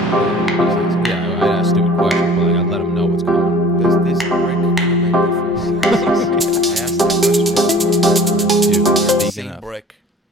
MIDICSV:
0, 0, Header, 1, 7, 480
1, 0, Start_track
1, 0, Key_signature, -4, "minor"
1, 0, Tempo, 465116
1, 847, Time_signature, 4, 2, 24, 8
1, 9600, End_track
2, 0, Start_track
2, 0, Title_t, "Ambient pad"
2, 0, Program_c, 0, 92
2, 0, Note_on_c, 0, 56, 79
2, 0, Note_on_c, 0, 65, 67
2, 0, Note_on_c, 0, 72, 67
2, 0, Note_on_c, 0, 79, 84
2, 6607, Note_off_c, 0, 56, 0
2, 6607, Note_off_c, 0, 79, 0
2, 6608, Note_off_c, 0, 72, 0
2, 6935, Note_on_c, 0, 56, 72
2, 7250, Note_on_c, 0, 72, 72
2, 7633, Note_on_c, 0, 79, 72
2, 9600, Note_off_c, 0, 56, 0
2, 9600, Note_off_c, 0, 65, 0
2, 9600, Note_off_c, 0, 72, 0
2, 9600, Note_off_c, 0, 79, 0
2, 9600, End_track
3, 0, Start_track
3, 0, Title_t, "Synth pluck"
3, 0, Program_c, 1, 84
3, 7458, Note_on_c, 1, 68, 93
3, 7666, Note_off_c, 1, 68, 0
3, 7938, Note_on_c, 1, 65, 84
3, 8146, Note_off_c, 1, 65, 0
3, 8768, Note_on_c, 1, 68, 94
3, 8981, Note_off_c, 1, 68, 0
3, 9380, Note_on_c, 1, 72, 94
3, 9600, Note_off_c, 1, 72, 0
3, 9600, End_track
4, 0, Start_track
4, 0, Title_t, "Analog synth pad"
4, 0, Program_c, 2, 89
4, 0, Note_on_c, 2, 53, 78
4, 0, Note_on_c, 2, 65, 69
4, 0, Note_on_c, 2, 67, 70
4, 0, Note_on_c, 2, 68, 83
4, 6566, Note_off_c, 2, 53, 0
4, 6566, Note_off_c, 2, 65, 0
4, 6566, Note_off_c, 2, 67, 0
4, 6566, Note_off_c, 2, 68, 0
4, 6607, Note_on_c, 2, 67, 70
4, 6607, Note_on_c, 2, 68, 88
4, 6608, Note_on_c, 2, 53, 78
4, 6608, Note_on_c, 2, 65, 71
4, 9600, Note_off_c, 2, 53, 0
4, 9600, Note_off_c, 2, 65, 0
4, 9600, Note_off_c, 2, 67, 0
4, 9600, Note_off_c, 2, 68, 0
4, 9600, End_track
5, 0, Start_track
5, 0, Title_t, "Synth stab"
5, 0, Program_c, 3, 62
5, 127, Note_on_c, 3, 56, 77
5, 127, Note_on_c, 3, 60, 72
5, 127, Note_on_c, 3, 65, 71
5, 127, Note_on_c, 3, 67, 88
5, 269, Note_off_c, 3, 56, 0
5, 269, Note_off_c, 3, 65, 0
5, 270, Note_off_c, 3, 60, 0
5, 270, Note_off_c, 3, 67, 0
5, 607, Note_on_c, 3, 56, 75
5, 607, Note_on_c, 3, 60, 72
5, 607, Note_on_c, 3, 65, 72
5, 607, Note_on_c, 3, 67, 86
5, 750, Note_off_c, 3, 56, 0
5, 750, Note_off_c, 3, 60, 0
5, 750, Note_off_c, 3, 65, 0
5, 750, Note_off_c, 3, 67, 0
5, 1458, Note_on_c, 3, 56, 94
5, 1458, Note_on_c, 3, 60, 85
5, 1458, Note_on_c, 3, 67, 107
5, 1459, Note_on_c, 3, 65, 85
5, 1580, Note_off_c, 3, 56, 0
5, 1580, Note_off_c, 3, 60, 0
5, 1580, Note_off_c, 3, 67, 0
5, 1581, Note_off_c, 3, 65, 0
5, 2047, Note_on_c, 3, 56, 70
5, 2047, Note_on_c, 3, 60, 66
5, 2047, Note_on_c, 3, 65, 63
5, 2047, Note_on_c, 3, 67, 79
5, 2159, Note_off_c, 3, 56, 0
5, 2159, Note_off_c, 3, 60, 0
5, 2159, Note_off_c, 3, 65, 0
5, 2159, Note_off_c, 3, 67, 0
5, 2178, Note_on_c, 3, 56, 79
5, 2178, Note_on_c, 3, 60, 70
5, 2178, Note_on_c, 3, 67, 88
5, 2179, Note_on_c, 3, 65, 70
5, 2300, Note_off_c, 3, 56, 0
5, 2300, Note_off_c, 3, 60, 0
5, 2300, Note_off_c, 3, 67, 0
5, 2301, Note_off_c, 3, 65, 0
5, 3378, Note_on_c, 3, 56, 72
5, 3378, Note_on_c, 3, 60, 68
5, 3378, Note_on_c, 3, 65, 68
5, 3378, Note_on_c, 3, 67, 81
5, 3587, Note_off_c, 3, 56, 0
5, 3587, Note_off_c, 3, 60, 0
5, 3587, Note_off_c, 3, 65, 0
5, 3587, Note_off_c, 3, 67, 0
5, 3967, Note_on_c, 3, 56, 77
5, 3967, Note_on_c, 3, 60, 70
5, 3967, Note_on_c, 3, 65, 73
5, 3967, Note_on_c, 3, 67, 87
5, 4109, Note_off_c, 3, 56, 0
5, 4109, Note_off_c, 3, 67, 0
5, 4110, Note_off_c, 3, 60, 0
5, 4110, Note_off_c, 3, 65, 0
5, 4447, Note_on_c, 3, 56, 75
5, 4447, Note_on_c, 3, 60, 74
5, 4448, Note_on_c, 3, 65, 71
5, 4448, Note_on_c, 3, 67, 87
5, 4590, Note_off_c, 3, 56, 0
5, 4590, Note_off_c, 3, 60, 0
5, 4590, Note_off_c, 3, 65, 0
5, 4590, Note_off_c, 3, 67, 0
5, 5299, Note_on_c, 3, 56, 94
5, 5299, Note_on_c, 3, 60, 85
5, 5299, Note_on_c, 3, 65, 87
5, 5300, Note_on_c, 3, 67, 99
5, 5421, Note_off_c, 3, 56, 0
5, 5421, Note_off_c, 3, 60, 0
5, 5421, Note_off_c, 3, 65, 0
5, 5421, Note_off_c, 3, 67, 0
5, 6019, Note_on_c, 3, 56, 87
5, 6019, Note_on_c, 3, 60, 79
5, 6019, Note_on_c, 3, 65, 77
5, 6019, Note_on_c, 3, 67, 97
5, 6141, Note_off_c, 3, 56, 0
5, 6141, Note_off_c, 3, 60, 0
5, 6141, Note_off_c, 3, 65, 0
5, 6141, Note_off_c, 3, 67, 0
5, 6259, Note_on_c, 3, 56, 88
5, 6259, Note_on_c, 3, 60, 84
5, 6259, Note_on_c, 3, 65, 84
5, 6259, Note_on_c, 3, 67, 97
5, 6381, Note_off_c, 3, 56, 0
5, 6381, Note_off_c, 3, 60, 0
5, 6381, Note_off_c, 3, 65, 0
5, 6381, Note_off_c, 3, 67, 0
5, 7219, Note_on_c, 3, 56, 73
5, 7219, Note_on_c, 3, 60, 66
5, 7219, Note_on_c, 3, 65, 68
5, 7219, Note_on_c, 3, 67, 82
5, 7427, Note_off_c, 3, 56, 0
5, 7427, Note_off_c, 3, 60, 0
5, 7427, Note_off_c, 3, 65, 0
5, 7427, Note_off_c, 3, 67, 0
5, 7807, Note_on_c, 3, 56, 83
5, 7807, Note_on_c, 3, 60, 77
5, 7807, Note_on_c, 3, 65, 74
5, 7807, Note_on_c, 3, 67, 90
5, 7950, Note_off_c, 3, 56, 0
5, 7950, Note_off_c, 3, 60, 0
5, 7950, Note_off_c, 3, 65, 0
5, 7950, Note_off_c, 3, 67, 0
5, 8288, Note_on_c, 3, 56, 78
5, 8288, Note_on_c, 3, 60, 74
5, 8288, Note_on_c, 3, 65, 73
5, 8288, Note_on_c, 3, 67, 85
5, 8430, Note_off_c, 3, 56, 0
5, 8430, Note_off_c, 3, 60, 0
5, 8430, Note_off_c, 3, 65, 0
5, 8430, Note_off_c, 3, 67, 0
5, 9139, Note_on_c, 3, 56, 94
5, 9139, Note_on_c, 3, 60, 91
5, 9139, Note_on_c, 3, 65, 87
5, 9139, Note_on_c, 3, 67, 109
5, 9261, Note_off_c, 3, 56, 0
5, 9261, Note_off_c, 3, 60, 0
5, 9261, Note_off_c, 3, 65, 0
5, 9261, Note_off_c, 3, 67, 0
5, 9600, End_track
6, 0, Start_track
6, 0, Title_t, "Downlifter"
6, 0, Program_c, 4, 103
6, 0, Note_on_c, 4, 60, 64
6, 2767, Note_off_c, 4, 60, 0
6, 9600, End_track
7, 0, Start_track
7, 0, Title_t, "Drums"
7, 498, Note_on_c, 9, 26, 54
7, 601, Note_off_c, 9, 26, 0
7, 1087, Note_on_c, 9, 26, 56
7, 1190, Note_off_c, 9, 26, 0
7, 2178, Note_on_c, 9, 26, 75
7, 2281, Note_off_c, 9, 26, 0
7, 4338, Note_on_c, 9, 26, 61
7, 4442, Note_off_c, 9, 26, 0
7, 4928, Note_on_c, 9, 26, 57
7, 5031, Note_off_c, 9, 26, 0
7, 6019, Note_on_c, 9, 26, 83
7, 6122, Note_off_c, 9, 26, 0
7, 6613, Note_on_c, 9, 69, 53
7, 6716, Note_off_c, 9, 69, 0
7, 6739, Note_on_c, 9, 42, 36
7, 6744, Note_on_c, 9, 69, 32
7, 6842, Note_off_c, 9, 42, 0
7, 6847, Note_off_c, 9, 69, 0
7, 6847, Note_on_c, 9, 46, 100
7, 6950, Note_off_c, 9, 46, 0
7, 6978, Note_on_c, 9, 42, 65
7, 6983, Note_on_c, 9, 69, 63
7, 7081, Note_off_c, 9, 42, 0
7, 7087, Note_off_c, 9, 69, 0
7, 7093, Note_on_c, 9, 69, 51
7, 7196, Note_off_c, 9, 69, 0
7, 7219, Note_on_c, 9, 42, 54
7, 7224, Note_on_c, 9, 69, 31
7, 7322, Note_off_c, 9, 42, 0
7, 7327, Note_off_c, 9, 69, 0
7, 7327, Note_on_c, 9, 46, 85
7, 7430, Note_off_c, 9, 46, 0
7, 7458, Note_on_c, 9, 42, 68
7, 7464, Note_on_c, 9, 69, 63
7, 7561, Note_off_c, 9, 42, 0
7, 7567, Note_off_c, 9, 69, 0
7, 7573, Note_on_c, 9, 69, 54
7, 7676, Note_off_c, 9, 69, 0
7, 7699, Note_on_c, 9, 42, 54
7, 7704, Note_on_c, 9, 69, 32
7, 7802, Note_off_c, 9, 42, 0
7, 7807, Note_off_c, 9, 69, 0
7, 7807, Note_on_c, 9, 46, 105
7, 7910, Note_off_c, 9, 46, 0
7, 7938, Note_on_c, 9, 42, 67
7, 7944, Note_on_c, 9, 69, 64
7, 8041, Note_off_c, 9, 42, 0
7, 8047, Note_off_c, 9, 69, 0
7, 8052, Note_on_c, 9, 69, 56
7, 8156, Note_off_c, 9, 69, 0
7, 8178, Note_on_c, 9, 42, 35
7, 8184, Note_on_c, 9, 69, 31
7, 8281, Note_off_c, 9, 42, 0
7, 8286, Note_on_c, 9, 46, 92
7, 8287, Note_off_c, 9, 69, 0
7, 8390, Note_off_c, 9, 46, 0
7, 8418, Note_on_c, 9, 42, 65
7, 8424, Note_on_c, 9, 69, 61
7, 8521, Note_off_c, 9, 42, 0
7, 8527, Note_off_c, 9, 69, 0
7, 8532, Note_on_c, 9, 69, 51
7, 8636, Note_off_c, 9, 69, 0
7, 8659, Note_on_c, 9, 42, 35
7, 8664, Note_on_c, 9, 69, 31
7, 8762, Note_off_c, 9, 42, 0
7, 8767, Note_off_c, 9, 69, 0
7, 8767, Note_on_c, 9, 46, 102
7, 8870, Note_off_c, 9, 46, 0
7, 8899, Note_on_c, 9, 42, 65
7, 8904, Note_on_c, 9, 69, 61
7, 9002, Note_off_c, 9, 42, 0
7, 9007, Note_off_c, 9, 69, 0
7, 9013, Note_on_c, 9, 69, 51
7, 9116, Note_off_c, 9, 69, 0
7, 9138, Note_on_c, 9, 42, 52
7, 9144, Note_on_c, 9, 69, 31
7, 9242, Note_off_c, 9, 42, 0
7, 9247, Note_off_c, 9, 69, 0
7, 9247, Note_on_c, 9, 46, 90
7, 9350, Note_off_c, 9, 46, 0
7, 9378, Note_on_c, 9, 42, 65
7, 9384, Note_on_c, 9, 69, 64
7, 9481, Note_off_c, 9, 42, 0
7, 9487, Note_off_c, 9, 69, 0
7, 9492, Note_on_c, 9, 69, 52
7, 9596, Note_off_c, 9, 69, 0
7, 9600, End_track
0, 0, End_of_file